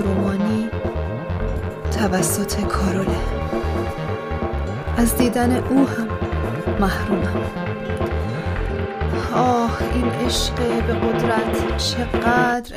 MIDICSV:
0, 0, Header, 1, 4, 480
1, 0, Start_track
1, 0, Tempo, 447761
1, 58, Time_signature, 4, 2, 24, 8
1, 13444, End_track
2, 0, Start_track
2, 0, Title_t, "String section"
2, 0, Program_c, 0, 48
2, 0, Note_on_c, 0, 51, 75
2, 0, Note_on_c, 0, 56, 70
2, 0, Note_on_c, 0, 72, 80
2, 54, Note_on_c, 0, 63, 69
2, 1935, Note_off_c, 0, 56, 0
2, 1936, Note_off_c, 0, 72, 0
2, 1957, Note_off_c, 0, 63, 0
2, 1972, Note_on_c, 0, 58, 68
2, 1972, Note_on_c, 0, 67, 69
2, 1972, Note_on_c, 0, 73, 84
2, 5776, Note_off_c, 0, 58, 0
2, 5776, Note_off_c, 0, 67, 0
2, 5777, Note_off_c, 0, 73, 0
2, 5812, Note_on_c, 0, 65, 67
2, 5813, Note_on_c, 0, 56, 69
2, 5813, Note_on_c, 0, 72, 83
2, 7716, Note_off_c, 0, 65, 0
2, 7731, Note_on_c, 0, 67, 69
2, 9612, Note_off_c, 0, 51, 0
2, 9617, Note_off_c, 0, 56, 0
2, 9617, Note_off_c, 0, 72, 0
2, 9652, Note_on_c, 0, 51, 76
2, 9652, Note_on_c, 0, 58, 69
2, 9653, Note_on_c, 0, 73, 85
2, 11556, Note_off_c, 0, 73, 0
2, 11571, Note_on_c, 0, 72, 86
2, 13444, Note_off_c, 0, 51, 0
2, 13444, Note_off_c, 0, 58, 0
2, 13444, Note_off_c, 0, 67, 0
2, 13444, Note_off_c, 0, 72, 0
2, 13444, End_track
3, 0, Start_track
3, 0, Title_t, "Acid bass"
3, 0, Program_c, 1, 38
3, 58, Note_on_c, 1, 41, 99
3, 185, Note_on_c, 1, 44, 77
3, 201, Note_off_c, 1, 41, 0
3, 278, Note_off_c, 1, 44, 0
3, 298, Note_on_c, 1, 41, 73
3, 340, Note_off_c, 1, 41, 0
3, 423, Note_on_c, 1, 53, 93
3, 517, Note_off_c, 1, 53, 0
3, 535, Note_on_c, 1, 44, 78
3, 606, Note_off_c, 1, 44, 0
3, 775, Note_on_c, 1, 41, 70
3, 846, Note_off_c, 1, 41, 0
3, 905, Note_on_c, 1, 41, 92
3, 942, Note_off_c, 1, 41, 0
3, 1019, Note_on_c, 1, 39, 97
3, 1147, Note_on_c, 1, 46, 73
3, 1163, Note_off_c, 1, 39, 0
3, 1259, Note_on_c, 1, 53, 95
3, 1275, Note_off_c, 1, 46, 0
3, 1328, Note_off_c, 1, 53, 0
3, 1387, Note_on_c, 1, 41, 97
3, 1479, Note_off_c, 1, 41, 0
3, 1502, Note_on_c, 1, 29, 80
3, 1629, Note_on_c, 1, 41, 71
3, 1645, Note_off_c, 1, 29, 0
3, 1720, Note_off_c, 1, 41, 0
3, 1742, Note_on_c, 1, 41, 74
3, 1810, Note_off_c, 1, 41, 0
3, 1979, Note_on_c, 1, 39, 99
3, 2107, Note_on_c, 1, 43, 76
3, 2123, Note_off_c, 1, 39, 0
3, 2199, Note_off_c, 1, 43, 0
3, 2219, Note_on_c, 1, 39, 76
3, 2260, Note_off_c, 1, 39, 0
3, 2345, Note_on_c, 1, 51, 94
3, 2438, Note_off_c, 1, 51, 0
3, 2457, Note_on_c, 1, 43, 80
3, 2527, Note_off_c, 1, 43, 0
3, 2697, Note_on_c, 1, 39, 70
3, 2767, Note_off_c, 1, 39, 0
3, 2827, Note_on_c, 1, 39, 96
3, 2863, Note_off_c, 1, 39, 0
3, 2937, Note_on_c, 1, 37, 98
3, 3063, Note_on_c, 1, 44, 74
3, 3080, Note_off_c, 1, 37, 0
3, 3176, Note_on_c, 1, 51, 98
3, 3192, Note_off_c, 1, 44, 0
3, 3247, Note_off_c, 1, 51, 0
3, 3303, Note_on_c, 1, 39, 100
3, 3397, Note_off_c, 1, 39, 0
3, 3417, Note_on_c, 1, 27, 80
3, 3544, Note_on_c, 1, 39, 74
3, 3560, Note_off_c, 1, 27, 0
3, 3637, Note_off_c, 1, 39, 0
3, 3658, Note_on_c, 1, 39, 77
3, 3728, Note_off_c, 1, 39, 0
3, 3897, Note_on_c, 1, 39, 98
3, 4026, Note_on_c, 1, 43, 76
3, 4042, Note_off_c, 1, 39, 0
3, 4118, Note_off_c, 1, 43, 0
3, 4138, Note_on_c, 1, 39, 76
3, 4180, Note_off_c, 1, 39, 0
3, 4265, Note_on_c, 1, 51, 93
3, 4358, Note_off_c, 1, 51, 0
3, 4375, Note_on_c, 1, 43, 79
3, 4446, Note_off_c, 1, 43, 0
3, 4618, Note_on_c, 1, 39, 70
3, 4688, Note_off_c, 1, 39, 0
3, 4743, Note_on_c, 1, 39, 97
3, 4781, Note_off_c, 1, 39, 0
3, 4857, Note_on_c, 1, 37, 96
3, 4984, Note_on_c, 1, 44, 75
3, 5000, Note_off_c, 1, 37, 0
3, 5095, Note_on_c, 1, 51, 96
3, 5111, Note_off_c, 1, 44, 0
3, 5166, Note_off_c, 1, 51, 0
3, 5222, Note_on_c, 1, 39, 99
3, 5316, Note_off_c, 1, 39, 0
3, 5337, Note_on_c, 1, 27, 78
3, 5464, Note_on_c, 1, 39, 72
3, 5480, Note_off_c, 1, 27, 0
3, 5557, Note_off_c, 1, 39, 0
3, 5577, Note_on_c, 1, 39, 72
3, 5647, Note_off_c, 1, 39, 0
3, 5816, Note_on_c, 1, 41, 97
3, 5944, Note_on_c, 1, 44, 78
3, 5960, Note_off_c, 1, 41, 0
3, 6038, Note_off_c, 1, 44, 0
3, 6055, Note_on_c, 1, 41, 74
3, 6098, Note_off_c, 1, 41, 0
3, 6183, Note_on_c, 1, 53, 93
3, 6277, Note_off_c, 1, 53, 0
3, 6295, Note_on_c, 1, 44, 79
3, 6366, Note_off_c, 1, 44, 0
3, 6537, Note_on_c, 1, 41, 71
3, 6607, Note_off_c, 1, 41, 0
3, 6660, Note_on_c, 1, 41, 95
3, 6700, Note_off_c, 1, 41, 0
3, 6776, Note_on_c, 1, 39, 99
3, 6904, Note_on_c, 1, 46, 74
3, 6920, Note_off_c, 1, 39, 0
3, 7015, Note_on_c, 1, 53, 99
3, 7031, Note_off_c, 1, 46, 0
3, 7086, Note_off_c, 1, 53, 0
3, 7142, Note_on_c, 1, 41, 99
3, 7236, Note_off_c, 1, 41, 0
3, 7256, Note_on_c, 1, 29, 79
3, 7384, Note_on_c, 1, 41, 75
3, 7400, Note_off_c, 1, 29, 0
3, 7478, Note_off_c, 1, 41, 0
3, 7495, Note_on_c, 1, 41, 73
3, 7566, Note_off_c, 1, 41, 0
3, 7736, Note_on_c, 1, 41, 94
3, 7865, Note_on_c, 1, 44, 76
3, 7881, Note_off_c, 1, 41, 0
3, 7958, Note_off_c, 1, 44, 0
3, 7977, Note_on_c, 1, 41, 73
3, 8019, Note_off_c, 1, 41, 0
3, 8104, Note_on_c, 1, 53, 98
3, 8197, Note_off_c, 1, 53, 0
3, 8218, Note_on_c, 1, 44, 81
3, 8288, Note_off_c, 1, 44, 0
3, 8459, Note_on_c, 1, 41, 73
3, 8528, Note_off_c, 1, 41, 0
3, 8586, Note_on_c, 1, 41, 98
3, 8623, Note_off_c, 1, 41, 0
3, 8699, Note_on_c, 1, 39, 98
3, 8825, Note_on_c, 1, 46, 75
3, 8841, Note_off_c, 1, 39, 0
3, 8937, Note_on_c, 1, 53, 100
3, 8953, Note_off_c, 1, 46, 0
3, 9007, Note_off_c, 1, 53, 0
3, 9066, Note_on_c, 1, 41, 100
3, 9159, Note_off_c, 1, 41, 0
3, 9179, Note_on_c, 1, 29, 83
3, 9306, Note_on_c, 1, 41, 71
3, 9322, Note_off_c, 1, 29, 0
3, 9398, Note_off_c, 1, 41, 0
3, 9420, Note_on_c, 1, 41, 77
3, 9489, Note_off_c, 1, 41, 0
3, 9659, Note_on_c, 1, 39, 94
3, 9786, Note_on_c, 1, 43, 77
3, 9802, Note_off_c, 1, 39, 0
3, 9878, Note_off_c, 1, 43, 0
3, 9899, Note_on_c, 1, 39, 75
3, 9940, Note_off_c, 1, 39, 0
3, 10026, Note_on_c, 1, 51, 95
3, 10118, Note_off_c, 1, 51, 0
3, 10139, Note_on_c, 1, 43, 81
3, 10208, Note_off_c, 1, 43, 0
3, 10379, Note_on_c, 1, 39, 70
3, 10448, Note_off_c, 1, 39, 0
3, 10506, Note_on_c, 1, 39, 97
3, 10543, Note_off_c, 1, 39, 0
3, 10617, Note_on_c, 1, 37, 99
3, 10745, Note_on_c, 1, 44, 75
3, 10761, Note_off_c, 1, 37, 0
3, 10860, Note_on_c, 1, 51, 99
3, 10876, Note_off_c, 1, 44, 0
3, 10929, Note_off_c, 1, 51, 0
3, 10985, Note_on_c, 1, 39, 100
3, 11078, Note_off_c, 1, 39, 0
3, 11100, Note_on_c, 1, 27, 81
3, 11226, Note_on_c, 1, 39, 73
3, 11242, Note_off_c, 1, 27, 0
3, 11318, Note_off_c, 1, 39, 0
3, 11340, Note_on_c, 1, 39, 75
3, 11409, Note_off_c, 1, 39, 0
3, 11580, Note_on_c, 1, 39, 93
3, 11707, Note_on_c, 1, 43, 76
3, 11724, Note_off_c, 1, 39, 0
3, 11799, Note_off_c, 1, 43, 0
3, 11821, Note_on_c, 1, 39, 73
3, 11861, Note_off_c, 1, 39, 0
3, 11946, Note_on_c, 1, 51, 93
3, 12039, Note_off_c, 1, 51, 0
3, 12059, Note_on_c, 1, 43, 81
3, 12128, Note_off_c, 1, 43, 0
3, 12299, Note_on_c, 1, 39, 73
3, 12368, Note_off_c, 1, 39, 0
3, 12427, Note_on_c, 1, 39, 95
3, 12463, Note_off_c, 1, 39, 0
3, 12540, Note_on_c, 1, 37, 99
3, 12663, Note_on_c, 1, 44, 76
3, 12680, Note_off_c, 1, 37, 0
3, 12778, Note_on_c, 1, 39, 100
3, 12795, Note_off_c, 1, 44, 0
3, 12906, Note_on_c, 1, 27, 100
3, 12922, Note_off_c, 1, 39, 0
3, 12998, Note_off_c, 1, 27, 0
3, 13019, Note_on_c, 1, 39, 97
3, 13060, Note_off_c, 1, 39, 0
3, 13146, Note_on_c, 1, 39, 76
3, 13183, Note_off_c, 1, 39, 0
3, 13260, Note_on_c, 1, 51, 76
3, 13329, Note_off_c, 1, 51, 0
3, 13444, End_track
4, 0, Start_track
4, 0, Title_t, "Drums"
4, 51, Note_on_c, 9, 51, 74
4, 158, Note_off_c, 9, 51, 0
4, 183, Note_on_c, 9, 38, 43
4, 290, Note_off_c, 9, 38, 0
4, 299, Note_on_c, 9, 51, 63
4, 407, Note_off_c, 9, 51, 0
4, 531, Note_on_c, 9, 51, 79
4, 638, Note_off_c, 9, 51, 0
4, 779, Note_on_c, 9, 51, 65
4, 886, Note_off_c, 9, 51, 0
4, 908, Note_on_c, 9, 38, 39
4, 1015, Note_off_c, 9, 38, 0
4, 1020, Note_on_c, 9, 51, 70
4, 1128, Note_off_c, 9, 51, 0
4, 1261, Note_on_c, 9, 46, 79
4, 1368, Note_off_c, 9, 46, 0
4, 1497, Note_on_c, 9, 51, 77
4, 1604, Note_off_c, 9, 51, 0
4, 1619, Note_on_c, 9, 51, 43
4, 1726, Note_off_c, 9, 51, 0
4, 1742, Note_on_c, 9, 51, 64
4, 1849, Note_off_c, 9, 51, 0
4, 1864, Note_on_c, 9, 51, 43
4, 1971, Note_off_c, 9, 51, 0
4, 1979, Note_on_c, 9, 51, 79
4, 2086, Note_off_c, 9, 51, 0
4, 2100, Note_on_c, 9, 38, 36
4, 2207, Note_off_c, 9, 38, 0
4, 2216, Note_on_c, 9, 51, 67
4, 2323, Note_off_c, 9, 51, 0
4, 2348, Note_on_c, 9, 38, 51
4, 2456, Note_off_c, 9, 38, 0
4, 2460, Note_on_c, 9, 51, 80
4, 2567, Note_off_c, 9, 51, 0
4, 2577, Note_on_c, 9, 51, 39
4, 2684, Note_off_c, 9, 51, 0
4, 2698, Note_on_c, 9, 51, 68
4, 2805, Note_off_c, 9, 51, 0
4, 2819, Note_on_c, 9, 38, 38
4, 2926, Note_off_c, 9, 38, 0
4, 2935, Note_on_c, 9, 51, 86
4, 3042, Note_off_c, 9, 51, 0
4, 3069, Note_on_c, 9, 38, 30
4, 3176, Note_off_c, 9, 38, 0
4, 3183, Note_on_c, 9, 51, 69
4, 3290, Note_off_c, 9, 51, 0
4, 3292, Note_on_c, 9, 38, 52
4, 3400, Note_off_c, 9, 38, 0
4, 3425, Note_on_c, 9, 51, 85
4, 3532, Note_off_c, 9, 51, 0
4, 3540, Note_on_c, 9, 51, 41
4, 3647, Note_off_c, 9, 51, 0
4, 3650, Note_on_c, 9, 51, 59
4, 3758, Note_off_c, 9, 51, 0
4, 3779, Note_on_c, 9, 38, 44
4, 3887, Note_off_c, 9, 38, 0
4, 3891, Note_on_c, 9, 51, 73
4, 3999, Note_off_c, 9, 51, 0
4, 4021, Note_on_c, 9, 38, 39
4, 4128, Note_off_c, 9, 38, 0
4, 4145, Note_on_c, 9, 51, 64
4, 4252, Note_off_c, 9, 51, 0
4, 4373, Note_on_c, 9, 51, 80
4, 4480, Note_off_c, 9, 51, 0
4, 4616, Note_on_c, 9, 51, 66
4, 4723, Note_off_c, 9, 51, 0
4, 4738, Note_on_c, 9, 38, 43
4, 4846, Note_off_c, 9, 38, 0
4, 4863, Note_on_c, 9, 51, 78
4, 4970, Note_off_c, 9, 51, 0
4, 5096, Note_on_c, 9, 46, 75
4, 5203, Note_off_c, 9, 46, 0
4, 5335, Note_on_c, 9, 51, 76
4, 5442, Note_off_c, 9, 51, 0
4, 5464, Note_on_c, 9, 51, 45
4, 5570, Note_on_c, 9, 38, 93
4, 5571, Note_off_c, 9, 51, 0
4, 5578, Note_on_c, 9, 51, 72
4, 5677, Note_off_c, 9, 38, 0
4, 5685, Note_off_c, 9, 51, 0
4, 5708, Note_on_c, 9, 51, 42
4, 5815, Note_off_c, 9, 51, 0
4, 5816, Note_on_c, 9, 51, 76
4, 5923, Note_off_c, 9, 51, 0
4, 5940, Note_on_c, 9, 38, 34
4, 6047, Note_off_c, 9, 38, 0
4, 6061, Note_on_c, 9, 51, 65
4, 6168, Note_off_c, 9, 51, 0
4, 6178, Note_on_c, 9, 38, 46
4, 6285, Note_off_c, 9, 38, 0
4, 6296, Note_on_c, 9, 51, 82
4, 6403, Note_off_c, 9, 51, 0
4, 6427, Note_on_c, 9, 51, 42
4, 6532, Note_off_c, 9, 51, 0
4, 6532, Note_on_c, 9, 51, 66
4, 6640, Note_off_c, 9, 51, 0
4, 6666, Note_on_c, 9, 38, 35
4, 6774, Note_off_c, 9, 38, 0
4, 6775, Note_on_c, 9, 51, 85
4, 6883, Note_off_c, 9, 51, 0
4, 6903, Note_on_c, 9, 38, 32
4, 7010, Note_off_c, 9, 38, 0
4, 7019, Note_on_c, 9, 51, 67
4, 7127, Note_off_c, 9, 51, 0
4, 7152, Note_on_c, 9, 38, 53
4, 7259, Note_off_c, 9, 38, 0
4, 7259, Note_on_c, 9, 51, 75
4, 7366, Note_off_c, 9, 51, 0
4, 7386, Note_on_c, 9, 51, 42
4, 7493, Note_off_c, 9, 51, 0
4, 7499, Note_on_c, 9, 51, 61
4, 7606, Note_off_c, 9, 51, 0
4, 7623, Note_on_c, 9, 38, 52
4, 7730, Note_off_c, 9, 38, 0
4, 7736, Note_on_c, 9, 51, 81
4, 7844, Note_off_c, 9, 51, 0
4, 7877, Note_on_c, 9, 38, 44
4, 7975, Note_on_c, 9, 51, 58
4, 7984, Note_off_c, 9, 38, 0
4, 8083, Note_off_c, 9, 51, 0
4, 8213, Note_on_c, 9, 51, 77
4, 8320, Note_off_c, 9, 51, 0
4, 8462, Note_on_c, 9, 51, 66
4, 8570, Note_off_c, 9, 51, 0
4, 8582, Note_on_c, 9, 38, 42
4, 8689, Note_off_c, 9, 38, 0
4, 8691, Note_on_c, 9, 51, 78
4, 8798, Note_off_c, 9, 51, 0
4, 8939, Note_on_c, 9, 46, 85
4, 9046, Note_off_c, 9, 46, 0
4, 9175, Note_on_c, 9, 51, 83
4, 9282, Note_off_c, 9, 51, 0
4, 9306, Note_on_c, 9, 51, 39
4, 9413, Note_off_c, 9, 51, 0
4, 9419, Note_on_c, 9, 51, 63
4, 9527, Note_off_c, 9, 51, 0
4, 9546, Note_on_c, 9, 51, 41
4, 9653, Note_off_c, 9, 51, 0
4, 9654, Note_on_c, 9, 51, 85
4, 9761, Note_off_c, 9, 51, 0
4, 9785, Note_on_c, 9, 38, 38
4, 9892, Note_off_c, 9, 38, 0
4, 9894, Note_on_c, 9, 51, 71
4, 10001, Note_off_c, 9, 51, 0
4, 10030, Note_on_c, 9, 38, 48
4, 10136, Note_on_c, 9, 51, 81
4, 10137, Note_off_c, 9, 38, 0
4, 10243, Note_off_c, 9, 51, 0
4, 10271, Note_on_c, 9, 51, 43
4, 10378, Note_off_c, 9, 51, 0
4, 10385, Note_on_c, 9, 51, 67
4, 10492, Note_off_c, 9, 51, 0
4, 10507, Note_on_c, 9, 38, 38
4, 10615, Note_off_c, 9, 38, 0
4, 10615, Note_on_c, 9, 51, 75
4, 10722, Note_off_c, 9, 51, 0
4, 10747, Note_on_c, 9, 38, 35
4, 10854, Note_off_c, 9, 38, 0
4, 10862, Note_on_c, 9, 51, 66
4, 10969, Note_off_c, 9, 51, 0
4, 10990, Note_on_c, 9, 38, 49
4, 11095, Note_on_c, 9, 51, 78
4, 11097, Note_off_c, 9, 38, 0
4, 11202, Note_off_c, 9, 51, 0
4, 11227, Note_on_c, 9, 51, 42
4, 11334, Note_off_c, 9, 51, 0
4, 11340, Note_on_c, 9, 51, 66
4, 11447, Note_off_c, 9, 51, 0
4, 11466, Note_on_c, 9, 38, 49
4, 11573, Note_off_c, 9, 38, 0
4, 11578, Note_on_c, 9, 51, 83
4, 11685, Note_off_c, 9, 51, 0
4, 11707, Note_on_c, 9, 38, 39
4, 11814, Note_off_c, 9, 38, 0
4, 11816, Note_on_c, 9, 38, 96
4, 11818, Note_on_c, 9, 51, 71
4, 11923, Note_off_c, 9, 38, 0
4, 11925, Note_off_c, 9, 51, 0
4, 11936, Note_on_c, 9, 38, 92
4, 11946, Note_on_c, 9, 51, 78
4, 12043, Note_off_c, 9, 38, 0
4, 12049, Note_on_c, 9, 38, 109
4, 12053, Note_off_c, 9, 51, 0
4, 12055, Note_on_c, 9, 51, 69
4, 12156, Note_off_c, 9, 38, 0
4, 12162, Note_off_c, 9, 51, 0
4, 12188, Note_on_c, 9, 51, 77
4, 12191, Note_on_c, 9, 38, 102
4, 12295, Note_off_c, 9, 51, 0
4, 12296, Note_off_c, 9, 38, 0
4, 12296, Note_on_c, 9, 38, 78
4, 12301, Note_on_c, 9, 51, 70
4, 12359, Note_off_c, 9, 38, 0
4, 12359, Note_on_c, 9, 38, 89
4, 12363, Note_off_c, 9, 51, 0
4, 12363, Note_on_c, 9, 51, 68
4, 12426, Note_off_c, 9, 51, 0
4, 12426, Note_on_c, 9, 51, 59
4, 12428, Note_off_c, 9, 38, 0
4, 12428, Note_on_c, 9, 38, 81
4, 12486, Note_off_c, 9, 38, 0
4, 12486, Note_off_c, 9, 51, 0
4, 12486, Note_on_c, 9, 38, 81
4, 12486, Note_on_c, 9, 51, 64
4, 12534, Note_off_c, 9, 51, 0
4, 12534, Note_on_c, 9, 51, 81
4, 12593, Note_off_c, 9, 38, 0
4, 12641, Note_off_c, 9, 51, 0
4, 12778, Note_on_c, 9, 46, 81
4, 12885, Note_off_c, 9, 46, 0
4, 13012, Note_on_c, 9, 38, 98
4, 13019, Note_on_c, 9, 51, 80
4, 13119, Note_off_c, 9, 38, 0
4, 13127, Note_off_c, 9, 51, 0
4, 13143, Note_on_c, 9, 38, 97
4, 13143, Note_on_c, 9, 51, 80
4, 13250, Note_off_c, 9, 38, 0
4, 13251, Note_off_c, 9, 51, 0
4, 13255, Note_on_c, 9, 38, 90
4, 13258, Note_on_c, 9, 51, 69
4, 13362, Note_off_c, 9, 38, 0
4, 13365, Note_off_c, 9, 51, 0
4, 13382, Note_on_c, 9, 51, 41
4, 13444, Note_off_c, 9, 51, 0
4, 13444, End_track
0, 0, End_of_file